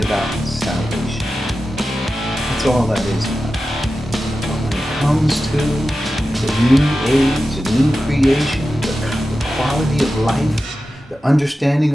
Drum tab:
CC |----------------|----------------|----------------|----------------|
HH |o-o-o-o-o-o-o-o-|o-o-o-o-o-o-o-o-|o-o-o-o-o-o-o-o-|o-o-o-o-o-o-o-o-|
SD |----o-------o---|----o-------o---|----o----o-oo---|----o----o--o---|
BD |o-------o-o---o-|--------o-o-----|o-------o-o---o-|--------o-o-----|

CC |--------x-------|
HH |o-o-o-o---------|
SD |----o-----------|
BD |o-------o-------|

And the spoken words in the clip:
about salvation. That's all that is about. But when it comes to the new age, the new creation, the, the quality of life, the understanding